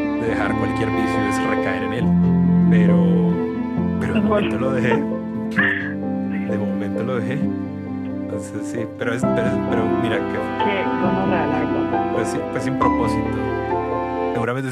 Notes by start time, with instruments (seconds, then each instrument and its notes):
Already playing: felt piano D2 A2 A3 F4 A4 C5, string section C4 F4 A4, cello D4
0.04 felt piano A3
0.26 felt piano D2, cello C4
0.48 felt piano A2
0.70 felt piano A3
0.92 felt piano F4
1.14 felt piano C5
1.37 felt piano A4
1.58 felt piano C5
1.79 felt piano A3
2.01 felt piano F2, cello F3, string section A3 E4 A4
2.24 felt piano C3
2.45 felt piano A3
2.67 felt piano E4
2.88 felt piano C5
3.10 felt piano A4
3.32 cello B3, felt piano A4
3.55 felt piano A3
3.77 felt piano F2, cello A3
3.99 felt piano C3
4.21 felt piano A3
4.44 felt piano E4
4.66 felt piano C5
4.89 felt piano A4
5.11 felt piano C5
5.34 felt piano A3
5.57 felt piano G2, cello G3, string section C4 D4 C5
5.80 felt piano D3
6.03 felt piano C4
6.26 felt piano D4
6.49 felt piano C5
6.73 felt piano D4
6.96 felt piano C5
7.19 felt piano C4
7.42 felt piano G2
7.65 felt piano D3
7.87 felt piano C4
8.10 felt piano D4
8.32 felt piano C5
8.55 felt piano D4
8.78 felt piano C5
9.00 felt piano C4
9.22 felt piano C2 E5, string section G3 G4 E5, viola B3, cello E4
9.45 felt piano G2
9.68 felt piano C4, cello F4
9.91 felt piano E4
10.14 cello G4, felt piano B4
10.37 felt piano C5
10.59 felt piano B4 A5
10.83 felt piano C4
11.04 felt piano C2, cello E4
11.26 felt piano G2
11.48 felt piano C4
11.70 felt piano E4
11.91 cello F4, felt piano B4 G5
12.15 felt piano C5
12.37 cello E4, felt piano B4
12.60 felt piano C4
12.80 felt piano D2 B5, string section F3 C4 A4, viola C4, cello D4
13.03 felt piano A2
13.25 felt piano C4, cello G4
13.47 felt piano F4
13.70 cello F4, felt piano A4 A5
13.92 felt piano C5
14.14 felt piano A4
14.37 felt piano C4